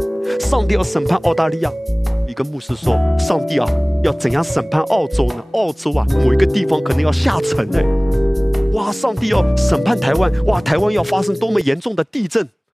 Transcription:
Already playing: A3 E4 G4 B4 C#5
0.01 cajon slap, shaker
0.24 B4, shaker
0.42 B1, cajon slap, shaker
0.82 A4, cajon bass, shaker
1.06 cajon bass, shaker
1.23 B4, cajon bass, shaker
1.63 C#5, cajon bass, shaker
1.86 A1, shaker
2.05 cajon slap, shaker
2.44 cajon slap, shaker
2.67 cajon bass, shaker
2.82 E3 D4 F#5, cajon bass, shaker
2.87 D2 E4 F#4
2.91 E5
3.25 D5, cajon slap, shaker
3.48 shaker
3.66 C#2, cajon slap, shaker
4.06 cajon bass, shaker
4.30 cajon bass, shaker
4.47 C#5, cajon bass, shaker
4.87 B4, cajon slap, shaker
5.10 A1, shaker
5.28 cajon slap, shaker
5.69 cajon slap, shaker
5.91 C2, shaker
6.07 C#2 C#3 C#4, cajon bass, shaker
6.11 D#4 G4
6.16 E4 B4
6.49 cajon slap, shaker
6.72 B4, shaker
6.90 E2, cajon slap, shaker
7.30 A4, cajon bass, shaker
7.54 cajon bass, shaker
7.68 F#3 C#4
7.72 F#1 E4 G4 A#4, cajon bass, shaker
7.78 A4
7.84 A#4
8.12 G4, cajon bass, shaker
8.35 G1, shaker
8.54 cajon slap, shaker
8.93 cajon slap, shaker
9.16 cajon bass, shaker
9.30 B2 F#3 A3, cajon bass, shaker
9.35 B1 D4 E4 D5
9.39 D5
9.73 B4, cajon slap, shaker
9.97 shaker
10.15 A1, cajon slap, shaker
10.55 cajon bass, shaker
10.78 cajon bass, shaker
10.95 G#4, cajon bass, shaker
11.35 A4, cajon slap, shaker

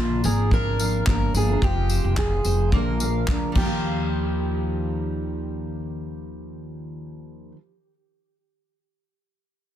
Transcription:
Already playing: A#1 A#2 D3 F3 A#3 D4 F4 A#4
0.00 D4
0.24 G#1 F3 A#3 D4 G#4 A#4, tambourine
0.51 D4 A#4, kick
0.79 F3 A#3 D4 A#4 F5, tambourine
1.06 G1 F3 A#3 D4 A#4, kick, clap
1.34 G1 F3 A#3 D4 G#4 A#4, tambourine
1.49 F3 A#3 D4 A#4
1.62 F1 F3 G#3 C4 F4 G4, kick
1.90 C5, tambourine
2.04 F1
2.17 F4 G#4, kick, clap
2.45 F1 F3 C4 F4 G#4 C5, tambourine
2.72 A#1 A#2 D3 F3 A#3 D4 A#4, kick
3.00 F3 A#3 D4 A#4 F5, tambourine
3.27 D2 F3 A#3 D4 A#4, kick, clap
3.52 D#2 D#3 G3, kick, crash
3.57 F3 A#3 F4 G4
3.62 F4 A#4
3.66 G4 F5

